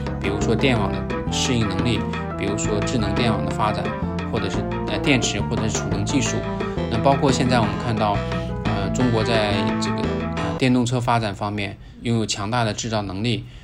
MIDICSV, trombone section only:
0, 0, Header, 1, 2, 480
1, 0, Start_track
1, 0, Key_signature, 0, "minor"
1, 0, Tempo, 343446
1, 1057, Time_signature, 4, 2, 24, 8
1, 14794, End_track
2, 0, Start_track
2, 0, Title_t, "Trombone section"
2, 0, Program_c, 0, 61
2, 358, Note_on_c, 0, 51, 91
2, 795, Note_off_c, 0, 51, 0
2, 848, Note_on_c, 0, 53, 83
2, 1057, Note_off_c, 0, 53, 0
2, 1077, Note_on_c, 0, 55, 95
2, 1516, Note_off_c, 0, 55, 0
2, 1572, Note_on_c, 0, 52, 84
2, 1673, Note_off_c, 0, 52, 0
2, 1814, Note_on_c, 0, 50, 90
2, 2246, Note_off_c, 0, 50, 0
2, 2308, Note_on_c, 0, 52, 97
2, 2734, Note_off_c, 0, 52, 0
2, 2785, Note_on_c, 0, 53, 83
2, 2988, Note_off_c, 0, 53, 0
2, 3011, Note_on_c, 0, 55, 93
2, 3237, Note_off_c, 0, 55, 0
2, 3257, Note_on_c, 0, 52, 95
2, 4145, Note_off_c, 0, 52, 0
2, 4220, Note_on_c, 0, 52, 102
2, 4650, Note_off_c, 0, 52, 0
2, 4701, Note_on_c, 0, 53, 86
2, 5353, Note_off_c, 0, 53, 0
2, 5413, Note_on_c, 0, 55, 99
2, 5622, Note_off_c, 0, 55, 0
2, 5641, Note_on_c, 0, 52, 88
2, 5872, Note_off_c, 0, 52, 0
2, 5873, Note_on_c, 0, 50, 75
2, 6348, Note_off_c, 0, 50, 0
2, 6355, Note_on_c, 0, 53, 91
2, 6795, Note_off_c, 0, 53, 0
2, 6857, Note_on_c, 0, 52, 93
2, 7064, Note_off_c, 0, 52, 0
2, 7099, Note_on_c, 0, 50, 81
2, 7559, Note_off_c, 0, 50, 0
2, 8997, Note_on_c, 0, 55, 94
2, 9434, Note_off_c, 0, 55, 0
2, 9446, Note_on_c, 0, 53, 88
2, 9556, Note_off_c, 0, 53, 0
2, 9709, Note_on_c, 0, 52, 84
2, 10372, Note_off_c, 0, 52, 0
2, 10407, Note_on_c, 0, 56, 99
2, 11315, Note_off_c, 0, 56, 0
2, 12862, Note_on_c, 0, 55, 114
2, 13286, Note_off_c, 0, 55, 0
2, 13314, Note_on_c, 0, 57, 114
2, 13975, Note_off_c, 0, 57, 0
2, 14031, Note_on_c, 0, 55, 101
2, 14247, Note_off_c, 0, 55, 0
2, 14270, Note_on_c, 0, 52, 88
2, 14794, Note_off_c, 0, 52, 0
2, 14794, End_track
0, 0, End_of_file